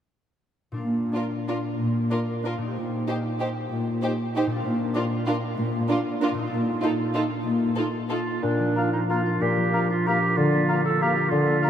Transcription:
0.72 harp A#2 D4
0.76 harp F4 A#4
0.82 cello section A#2
1.13 viola section D4, violin section F4 A#4
1.48 viola section D4, violin section F4 A#4
1.79 cello section A#2
2.11 viola section D4, violin section F4 A#4
2.44 viola section D4, violin section F4 A#4
2.58 harp A#2
2.62 harp D#4
2.67 harp G4
2.71 harp C5
2.76 cello section A#2
3.08 viola section D#4, violin section G4 C5
3.40 viola section D#4, violin section G4 C5
3.71 cello section A#2
4.02 viola section D#4, violin section G4 C5
4.36 viola section D#4, violin section G4 C5
4.47 harp A#2
4.51 harp D4
4.56 harp F4
4.60 harp A#4
4.65 cello section A#2
4.95 viola section D4, violin section F4 A#4
5.27 viola section D4, violin section F4 A#4
5.57 cello section A#2
5.88 viola section D4, violin section F4 A#4
6.22 viola section D4, violin section F4 A#4
6.34 harp A#2
6.38 harp D#4
6.43 harp F4
6.47 harp A4
6.51 cello section A#2
6.82 viola section D#4, violin section F4 A4
7.14 viola section D#4, violin section F4 A4
7.45 cello section A#2
7.76 viola section D#4, violin section F4 A4
8.10 viola section D#4, clarinet F4, violin section F4 A4
8.43 bassoon A#2, harp A#2, clarinet D4
8.59 harp F3
8.76 french horn section A#3 F4, harp D4, oboe F5, flute A#5
8.93 clarinet D#4, harp F4
9.09 french horn section A#3 F4, clarinet F4, harp A#4, oboe F5, flute A#5
9.26 harp F4
9.41 harp A#2, bassoon A#2, clarinet G4
9.57 harp F3
9.73 french horn section A#3 F4, harp D4, oboe F5, flute A#5
9.90 harp F4, clarinet F4
10.06 french horn section A#3 F4, clarinet G4, harp A#4, oboe F5, flute A#5
10.22 harp F4
10.37 bassoon D3, harp D3, clarinet F4
10.53 harp A#3
10.69 french horn section A#3 F4, harp D4, oboe F5, flute A#5
10.85 harp F4, clarinet A4
11.01 french horn section A#3 F4, clarinet G4, harp A#4, oboe F5, flute A#5
11.16 harp F4
11.30 bassoon D3, harp D3, clarinet F4
11.46 harp A#3
11.62 french horn section A#3 F4, harp D4, oboe F5, flute A#5

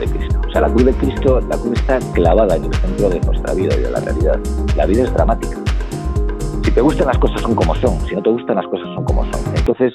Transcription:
0.06 synth stab G#3 D#4 G4, handpan F4, kick, low conga, cabasa
0.19 analog synth bass C2, low bongo, cabasa
0.30 synth stab G#3 D#4 G#4, handpan G#4, kick, closed hi-hat, high conga, cabasa
0.43 cross-stick, high bongo, low bongo
0.54 analog synth bass C2, handpan F4, high conga, cabasa
0.67 synth stab G#3 D#4 G#4, handpan F5, low bongo, cabasa
0.78 handpan A#4, kick, cross-stick, clap, closed hi-hat, cabasa
0.92 closed hi-hat, low bongo, cabasa
1.03 synth stab G#3 D#4 G4, handpan A#4, mid tom, high conga, cabasa
1.16 analog synth bass G#1, handpan C5, cross-stick, closed hi-hat, high bongo, low bongo, cabasa
1.27 analog synth bass F1, synth stab G#3 D#4 G4, handpan F4, kick, closed hi-hat, high conga, low conga, cabasa
1.41 low bongo, high conga, cabasa
1.52 analog synth bass F1, handpan G#4, cross-stick, open hi-hat, high bongo, cabasa
1.65 synth stab G#3 D#4 G4, low bongo, cabasa
1.76 handpan D#4, kick, clap, closed hi-hat, cabasa
1.89 cross-stick, closed hi-hat, low bongo, cabasa
2.01 synth stab G#3 D#4 G4, handpan F4, open hi-hat, low conga, cabasa
2.13 analog synth bass C2, low bongo, cabasa
2.25 synth stab G#3 D#4 G#4, handpan G#4, kick, closed hi-hat, cabasa
2.38 cross-stick, low bongo
2.49 analog synth bass F1, open hi-hat, high bongo, low conga, cabasa
2.62 analog synth bass F1, synth stab G#3 D#4 G4, low bongo, cabasa
2.74 handpan D#5, kick, cross-stick, clap, closed hi-hat, cabasa
2.87 synth stab G#3 D#4 A#4, handpan C4, closed hi-hat, low bongo, high conga, cabasa
2.98 analog synth bass F1, handpan C4, open hi-hat, low conga, cabasa
3.11 cross-stick, closed hi-hat, low bongo, cabasa
3.23 analog synth bass F1, synth stab G#3 D#4 G4, handpan F4, kick, closed hi-hat, high conga, low conga, cabasa
3.36 low bongo, high conga, cabasa
3.47 analog synth bass F1, handpan G#4, cross-stick, open hi-hat, high bongo, cabasa
3.60 synth stab G#3 D#4 G4, mid tom, low bongo, cabasa
3.72 kick, clap, closed hi-hat, cabasa
3.84 cross-stick, closed hi-hat, low bongo, cabasa
3.96 synth stab G#3 D#4 G4, handpan F4, open hi-hat, low conga, cabasa
4.09 analog synth bass C2, open hi-hat, low bongo, cabasa
4.20 synth stab G#3 D#4 G#4, handpan G#4, kick, closed hi-hat, high conga, cabasa
4.33 cross-stick, high bongo, low bongo
4.45 analog synth bass C2, open hi-hat, high conga, cabasa
4.58 synth stab G#3 D#4 G4, low bongo, cabasa
4.69 handpan D#5, kick, cross-stick, clap, closed hi-hat, cabasa
4.82 synth stab G#3 D#4 A#4, handpan C4, closed hi-hat, low bongo, cabasa
4.94 handpan C4, mid tom, open hi-hat, high conga, cabasa
5.07 analog synth bass G#1, cross-stick, closed hi-hat, high bongo, low bongo, cabasa
5.18 analog synth bass F1, synth stab G#3 D#4 G4, handpan F4, kick, closed hi-hat, high conga, low conga, cabasa
5.31 low bongo, high conga, cabasa
5.42 analog synth bass F1, handpan G#4, cross-stick, open hi-hat, high bongo, cabasa
5.55 synth stab G#3 D#4 G4, low bongo, cabasa
5.67 handpan D#4, kick, clap, closed hi-hat, cabasa
5.80 cross-stick, closed hi-hat, low bongo, cabasa
5.92 synth stab G#3 D#4 G4, handpan F4, open hi-hat, low conga, cabasa
6.04 analog synth bass C2, low bongo, cabasa
6.16 synth stab G#3 D#4 G#4, handpan G#4, kick, closed hi-hat, cabasa
6.28 cross-stick, low bongo
6.40 analog synth bass F1, open hi-hat, high bongo, low conga, cabasa
6.53 analog synth bass F1, synth stab G#3 D#4 G4, low bongo, cabasa
6.64 handpan D#5, kick, cross-stick, clap, closed hi-hat, cabasa
6.78 synth stab G#3 D#4 A#4, handpan C4, closed hi-hat, low bongo, high conga, cabasa
6.89 analog synth bass F1, handpan C4, open hi-hat, low conga, cabasa
7.02 cross-stick, closed hi-hat, low bongo, cabasa
7.13 analog synth bass F1, synth stab G#3 D#4 G4, handpan F4, kick, closed hi-hat, high conga, low conga, cabasa
7.26 closed hi-hat, low bongo, high conga, cabasa
7.37 analog synth bass F1, handpan G#4, cross-stick, clap, open hi-hat, high bongo, cabasa
7.51 synth stab G#3 D#4 G4, closed hi-hat, mid tom, low bongo, cabasa
7.62 handpan D#4, kick, clap, closed hi-hat, cabasa
7.75 cross-stick, closed hi-hat, mid tom, low bongo, cabasa
7.86 synth stab G#3 D#4 G4, handpan F4, kick, open hi-hat, low conga, cabasa
7.99 analog synth bass C2, open hi-hat, low bongo, cabasa
8.11 handpan G#4
8.35 handpan C4
8.48 handpan C5
8.59 handpan F4
8.84 handpan D#5, high tom
8.97 mid tom
9.08 analog synth bass F1, synth stab G#3 D#4 G4, handpan F4, kick, closed hi-hat, downlifter, high conga, cabasa
9.22 high conga
9.33 analog synth bass F1, handpan G#4, cross-stick, open hi-hat, cabasa
9.46 synth stab G#3 D#4 G4, mid tom, low conga, cabasa
9.57 handpan D#4, kick, clap, closed hi-hat, cabasa

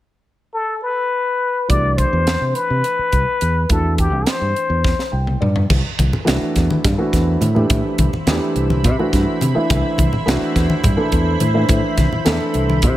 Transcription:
0.54 muted trumpet A4
0.83 muted trumpet B4
1.68 fingered electric bass C2, grand piano E3 A3 D4 F#4, muted trumpet D5, kick, closed hi-hat
1.97 muted trumpet C5, kick, closed hi-hat
2.13 fingered electric bass E2
2.27 snare, closed hi-hat
2.41 fingered electric bass C3
2.54 muted trumpet B4, closed hi-hat
2.70 fingered electric bass C3
2.84 closed hi-hat
2.99 muted fingered electric bass stroke
3.12 fingered electric bass C2, kick, closed hi-hat
3.41 fingered electric bass E2, closed hi-hat
3.69 fingered electric bass E2, grand piano E3 A3 D4 F#4, muted trumpet A4, kick, closed hi-hat
3.98 muted trumpet G4, kick, closed hi-hat
4.13 fingered electric bass C2
4.27 muted trumpet C5, snare, closed hi-hat
4.41 fingered electric bass G2
4.56 closed hi-hat
4.70 fingered electric bass E2
4.84 kick, snare
4.99 snare
5.12 fingered electric bass C2, grand piano G5
5.27 mid tom
5.40 fingered electric bass G2, grand piano D5, mid tom
5.56 floor tom
5.68 fingered electric bass C2, ambient pad E4 C5 E5 B5, kick, crash, muted conga
5.99 fingered electric bass C2, kick, closed hi-hat, high conga
6.13 low conga
6.25 fingered electric bass C2, grand piano E3 A3 D4 F#4, snare, closed hi-hat
6.56 fingered electric bass E2, kick, snare, closed hi-hat
6.70 muted conga, high conga, low conga
6.84 fingered electric bass G2, kick, snare, closed hi-hat, low conga
6.98 grand piano E3 A3 D4 F#4, low conga
7.13 fingered electric bass E2, kick, snare, closed hi-hat
7.41 fingered electric bass A2, closed hi-hat, high conga
7.55 grand piano E3 A3 D4 G4, low conga
7.70 fingered electric bass A2, kick, closed hi-hat, muted conga
7.98 fingered electric bass C2, kick, closed hi-hat, high conga
8.13 low conga
8.27 fingered electric bass E2, grand piano E3 A3 D4 G4, snare, closed hi-hat
8.56 fingered electric bass C2, closed hi-hat
8.70 muted conga, high conga, low conga
8.84 fingered electric bass C3, kick, closed hi-hat, low conga
8.99 grand piano E3 A3 D4 F#4, low conga
9.13 fingered electric bass G2, kick, snare, closed hi-hat
9.41 fingered electric bass C3, closed hi-hat, high conga
9.55 grand piano E3 A3 D4 E4, muted fingered electric bass stroke
9.70 fingered electric bass C2, kick, closed hi-hat, muted conga
9.98 fingered electric bass C2, kick, closed hi-hat, high conga
10.13 low conga
10.26 fingered electric bass C2, grand piano E3 A3 D4 F#4, snare, closed hi-hat
10.56 fingered electric bass E2, kick, snare, closed hi-hat
10.70 muted conga, high conga, low conga
10.83 fingered electric bass G2, kick, closed hi-hat, low conga
10.97 grand piano E3 A3 D4 A4, low conga
11.12 fingered electric bass E2, kick, closed hi-hat
11.40 fingered electric bass A2, closed hi-hat, high conga
11.54 grand piano E3 A3 D4 E4
11.69 fingered electric bass A2, kick, closed hi-hat, muted conga, low conga
11.97 fingered electric bass C2, kick, snare, closed hi-hat, high conga
12.12 low conga
12.25 fingered electric bass E2, grand piano E3 A3 D4 A4, snare, closed hi-hat
12.40 low conga
12.54 fingered electric bass C2, closed hi-hat
12.70 muted conga, high conga
12.82 fingered electric bass C3, kick, closed hi-hat, low conga

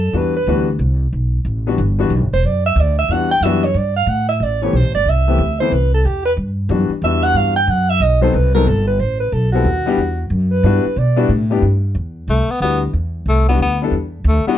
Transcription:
Already playing: upright bass F#2, alto saxophone A4
0.13 upright bass E2, grand piano E3 G3 B3 D4 F#4
0.17 alto saxophone B4
0.37 alto saxophone B4
0.47 upright bass D2, grand piano E3 G3 B3 D4 F#4
0.79 upright bass C2
1.13 upright bass B1
1.45 upright bass A1
1.67 grand piano E3 G3 B3 D4 F#4
1.78 upright bass G1
1.99 grand piano E3 G3 B3 D4 F#4
2.10 upright bass B1
2.22 upright bass G1
2.33 upright bass E1, alto saxophone C5
2.43 upright bass F#2, alto saxophone D5
2.66 alto saxophone E5
2.76 upright bass D2
2.80 alto saxophone D5
2.99 alto saxophone E5
3.08 upright bass E2, grand piano E3 G3 B3 D4, alto saxophone F#5
3.13 grand piano F#4
3.31 alto saxophone G5
3.41 upright bass F#2, grand piano E3 G3, alto saxophone E5
3.45 grand piano B3 D4 F#4
3.64 alto saxophone C#5
3.74 upright bass G2, alto saxophone D5
3.96 alto saxophone F5
4.06 upright bass A2, alto saxophone F#5
4.29 alto saxophone E5
4.40 upright bass A1, alto saxophone D5
4.62 grand piano E3 A3 B3 C4 G4, alto saxophone C#5
4.73 upright bass B1, alto saxophone C5
4.84 upright bass A1
4.95 upright bass G1, alto saxophone D5
5.05 upright bass C2, alto saxophone E5
5.28 grand piano E3 A3 B3 C4 G4
5.38 upright bass D2
5.60 grand piano E3 A3 B3 C4 E4, alto saxophone C5
5.71 upright bass C2, alto saxophone B4
5.94 alto saxophone A4
6.04 upright bass E2, alto saxophone G4
6.25 alto saxophone B4
6.37 upright bass G2
6.69 upright bass F#2, grand piano E3 G3 B3 D4 F#4
6.89 muted upright bass stroke
7.02 upright bass E2, grand piano E3 G3 B3 D4 F#4, alto saxophone E5
7.23 alto saxophone F#5
7.34 upright bass G2, alto saxophone F5
7.56 alto saxophone G5
7.67 upright bass F#2, alto saxophone F#5
7.90 alto saxophone E5
8.00 upright bass B1, alto saxophone D#5
8.22 grand piano F#3 B3 C4 D#4 A4, alto saxophone C5
8.34 upright bass C2, alto saxophone B4
8.54 grand piano F#3 B3 C4 D#4 A4, alto saxophone A#4
8.67 upright bass G1, alto saxophone A4
8.87 alto saxophone B4
8.99 upright bass A1, alto saxophone C5
9.20 alto saxophone B4
9.32 upright bass B1, alto saxophone A4
9.52 grand piano G3 B3 C4 E4 A4, alto saxophone F#4
9.64 upright bass D#2
9.86 grand piano G3 B3 D4 E4 G4
9.97 upright bass E2
10.30 upright bass F#2
10.51 alto saxophone B4
10.63 upright bass G2, grand piano G3 B3 D4 E4 F#4
10.85 muted upright bass stroke
10.96 upright bass B2, alto saxophone D5
11.16 grand piano G3 B3 D4 E4 F#4
11.29 upright bass A2
11.50 grand piano G3 B3 D4 E4 G4
11.62 upright bass G2
11.95 upright bass E2
12.28 upright bass C2, tenor saxophone A3
12.48 tenor saxophone B3, muted upright bass stroke
12.60 upright bass D2, grand piano G3 B3 D4 E4 F#4, tenor saxophone B3
12.93 upright bass E2
13.26 upright bass C2, tenor saxophone A3
13.48 grand piano G3 B3 D4 E4 F#4, tenor saxophone B3
13.58 upright bass D2, tenor saxophone B3
13.82 grand piano G3 B3 D4 E4 A4
13.91 upright bass E2
14.24 upright bass D2, tenor saxophone A3
14.45 grand piano G3 B3 D4 E4 F#4, tenor saxophone B3, muted upright bass stroke

